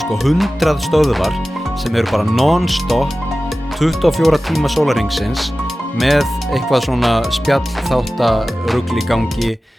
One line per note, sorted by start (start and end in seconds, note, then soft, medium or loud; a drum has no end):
0.00 1.21 F3 medium
0.00 1.17 A#3 medium
0.00 7.82 A#3 medium
0.00 1.21 C#4 medium
0.00 1.19 A#4 medium
0.00 1.21 C#5 medium
0.00 1.25 F5 medium
0.00 0.39 F5 medium
0.00 0.39 A#5 medium
0.21 0.61 A#1 loud
0.21 cross-stick medium
0.21 closed hi-hat medium
0.41 0.61 D#5 medium
0.41 0.58 C6 medium
0.41 clap loud
0.41 closed hi-hat medium
0.62 0.84 A#1 loud
0.62 0.82 F5 medium
0.62 0.79 C#6 medium
0.62 closed hi-hat medium
0.82 0.93 F3 loud
0.82 1.21 A#5 medium
0.82 closed hi-hat medium
0.94 1.23 A#1 loud
1.04 closed hi-hat medium
1.14 clap medium
1.19 3.89 F#3 medium
1.19 3.88 F#4 medium
1.24 1.44 F#1 loud
1.24 4.52 F#3 medium
1.24 7.82 C#4 medium
1.24 3.90 A#4 medium
1.24 1.54 A#5 loud
1.24 closed hi-hat medium
1.29 3.92 C#5 medium
1.45 closed hi-hat medium
1.56 1.64 C6 medium
1.65 1.85 F#1 loud
1.65 2.24 F#5 medium
1.65 2.24 C#6 medium
1.86 2.50 F#2 loud
1.86 cross-stick medium
1.86 closed hi-hat medium
2.07 clap loud
2.27 2.86 A#5 medium
2.27 2.44 C#6 medium
2.39 closed hi-hat medium
2.48 2.61 A1 loud
2.48 2.87 C6 medium
2.59 2.69 F#2 loud
2.69 2.89 F#1 loud
2.69 closed hi-hat medium
2.80 closed hi-hat medium
2.90 3.49 F#1 loud
2.90 3.20 A#5 loud
2.90 closed hi-hat medium
3.10 3.30 F#5 medium
3.10 closed hi-hat medium
3.22 3.29 C6 medium
3.31 3.70 F5 medium
3.31 3.70 A#5 medium
3.52 3.92 F#1 loud
3.52 cross-stick medium
3.52 closed hi-hat medium
3.73 3.92 D#5 medium
3.73 3.89 C6 medium
3.73 clap loud
3.73 closed hi-hat medium
3.91 4.15 F#1 loud
3.91 4.60 F#3 medium
3.91 4.67 F#4 soft
3.91 4.54 A#4 medium
3.91 4.52 C#5 medium
3.91 4.10 C#6 medium
3.91 closed hi-hat medium
3.96 4.58 C#5 medium
4.14 4.24 C#3 loud
4.14 4.53 A#5 medium
4.14 closed hi-hat soft
4.25 4.47 F#1 loud
4.25 closed hi-hat medium
4.35 cross-stick loud
4.35 open hi-hat medium
4.45 4.55 F#2 loud
4.45 clap medium
4.51 7.80 A#3 medium
4.51 7.82 A#4 medium
4.55 4.75 A#1 loud
4.55 9.48 F3 medium
4.55 7.84 C#5 medium
4.55 4.85 A#5 loud
4.55 closed hi-hat medium
4.61 7.85 F5 medium
4.76 closed hi-hat medium
4.87 4.95 C6 medium
4.96 5.17 A#1 loud
4.96 5.55 F5 loud
4.96 5.55 C#6 medium
5.17 5.68 A#1 loud
5.17 cross-stick medium
5.17 closed hi-hat medium
5.38 clap loud
5.59 6.17 A#5 medium
5.59 5.75 C#6 medium
5.70 closed hi-hat medium
5.79 6.18 C6 medium
6.00 6.20 A#1 loud
6.00 closed hi-hat medium
6.11 closed hi-hat medium
6.20 6.54 A#1 loud
6.20 6.50 A#5 loud
6.20 closed hi-hat medium
6.41 6.61 F#5 medium
6.41 closed hi-hat medium
6.52 6.62 A#2 loud
6.52 6.60 C6 medium
6.62 7.01 F5 medium
6.62 7.01 A#5 medium
6.83 7.23 A#1 loud
6.83 cross-stick medium
6.83 closed hi-hat medium
7.03 7.23 C#5 medium
7.03 7.20 C6 medium
7.03 clap loud
7.03 closed hi-hat medium
7.24 7.46 A#1 loud
7.24 7.44 D#5 medium
7.24 7.41 C#6 medium
7.24 closed hi-hat medium
7.45 7.55 F3 loud
7.45 7.84 A#5 medium
7.45 closed hi-hat medium
7.56 7.85 A#1 loud
7.66 closed hi-hat medium
7.76 clap medium
7.82 9.48 F3 medium
7.82 9.48 F4 medium
7.86 8.06 F1 loud
7.86 9.48 A3 medium
7.86 9.48 C4 medium
7.86 8.16 A5 loud
7.86 closed hi-hat medium
7.92 9.48 C5 medium
8.07 closed hi-hat medium
8.18 8.26 A#5 medium
8.28 8.48 F1 loud
8.28 8.86 F5 medium
8.28 8.86 C6 medium
8.48 9.12 F2 loud
8.48 cross-stick medium
8.48 closed hi-hat medium
8.69 clap loud
8.90 9.48 A5 medium
8.90 9.06 C6 medium
9.01 closed hi-hat medium
9.10 9.23 F#1 loud
9.10 9.48 A#5 medium
9.21 9.31 F2 loud
9.31 9.48 F1 loud
9.31 closed hi-hat medium
9.42 closed hi-hat medium